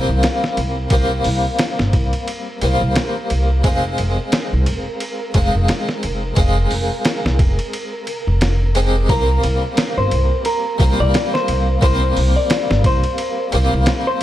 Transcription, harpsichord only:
Already playing: G3 A#3 C4 F4
0.91 G3 A#3 C4 F4
2.62 G3 A#3 C4
2.66 F4
3.64 G#3 C4 D#4 F4
5.34 G#3 C4 D#4 F4
6.36 G#3 C4 D#4 F4
8.75 G#3 C4 D#4 G4
9.08 G3 A#3 C4 F4
10.78 G3 A#3 C4 F4
11.81 G3 A#3 C4 F4
13.52 G3 A#3 C4 F4

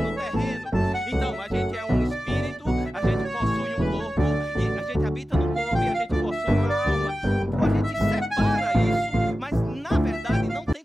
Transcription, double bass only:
Already playing: E1
0.34 A1
0.74 F#1
1.12 C#2
1.51 F#1
1.90 B1
2.28 F#1
2.66 B1
3.03 A1
3.41 A1
3.79 E1
4.17 D2
4.56 A1
4.95 D2
5.33 D2
5.72 A1
6.10 D2
6.48 G1
6.85 D2
7.24 G1
7.42 F#1
7.61 G#1
7.99 G#1
8.38 G#1
8.75 A1
9.14 A1
9.53 A1
9.91 D2
10.30 A1
10.68 D2

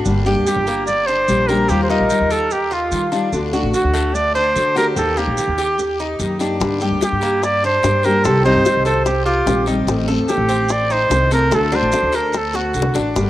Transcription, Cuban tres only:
Already playing: D4
0.26 G4
0.67 A#3
1.08 D4
1.49 A#4
1.70 A#3
1.90 D#4
2.30 A#4
2.71 F4
3.12 D4
3.53 F#4
3.94 A3
4.35 D4
4.76 G4
4.97 G3
5.17 A#3
5.58 G4
6.00 D#4
6.41 D4
6.82 G4
7.23 A#3
7.64 D4
8.04 C5
8.25 C4
8.46 D#4
8.86 C5
9.26 G4
9.67 D#4
10.08 A4
10.49 C4
10.90 D#4
11.32 A4
11.51 A3
11.72 D4
12.12 A4
12.54 F#4
12.95 D4

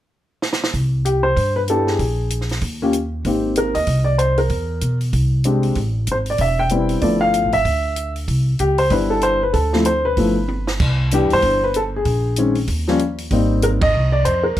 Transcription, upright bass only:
0.74 C2
1.37 G2
1.99 A#1
2.62 D#2
3.25 G#1
3.76 D#2
3.87 C2
4.50 E2
4.82 B2
5.13 C2
5.76 A1
6.07 G#1
6.39 E1
7.02 G1
7.44 A1
7.55 G#1
7.65 D2
8.28 C2
8.60 C#2
8.91 G1
9.54 D2
10.17 G1
10.80 C2
11.33 G2
11.43 G1
12.05 A#1
12.68 D#2
13.31 G#1
13.94 C2
14.25 F2

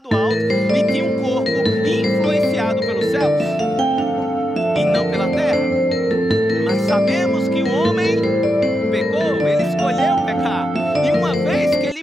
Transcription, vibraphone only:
0.11 A4
0.30 A#4
0.50 C5
0.69 D5
0.88 C5
1.46 A#4
1.66 A4
1.85 A#4
2.04 C5
2.24 D5
2.43 C5
2.82 A#4
3.01 A4
3.20 D5
3.40 E5
3.59 F5
3.79 G5
3.98 F5
4.56 E5
4.76 D5
4.95 A#4
5.14 C5
5.33 D5
5.53 C5
5.91 A#4
6.11 A4
6.31 A4
6.50 A#4
6.69 C5
6.88 D5
7.08 C5
7.66 A#4
7.85 A4
8.05 A#4
8.24 C5
8.44 D5
8.63 C5
9.01 A#4
9.21 A4
9.40 D5
9.59 E5
9.79 F5
9.98 G5
10.18 F5
10.76 E5
10.95 D5
11.14 A#4
11.34 C5
11.53 D5
11.72 C5

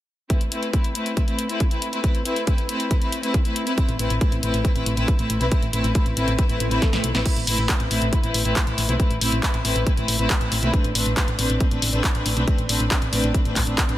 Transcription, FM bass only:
3.89 A1
3.99 A1
4.10 A1
4.32 A1
4.43 A1
4.54 A1
4.76 A1
4.86 A1
4.97 A1
5.19 A1
5.30 A1
5.41 B1
5.63 A1
5.73 A1
5.84 A1
6.06 A1
6.17 A1
6.28 A1
6.49 A1
6.60 A1
6.71 A1
6.93 A1
7.04 B1
7.15 A1
7.37 A1
7.47 A1
7.58 A1
7.80 A1
7.91 A1
8.02 A1
8.24 A1
8.34 A1
8.45 A1
8.67 A1
8.78 A1
8.89 B1
9.11 A1
9.21 A1
9.32 A1
9.54 A1
9.65 A1
9.76 A1
9.98 A1
10.08 A1
10.19 A1
10.41 A1
10.52 A1
10.63 B1
10.84 A1
10.95 A1
11.06 A1
11.28 A1
11.39 A1
11.50 A1
11.71 A1
11.82 A1
11.93 A1
12.15 A1
12.26 A1
12.37 B1
12.58 A1
12.69 A1
12.80 A1
13.02 A1
13.13 A1
13.24 A1
13.45 A1
13.56 A1
13.67 A1
13.89 A1

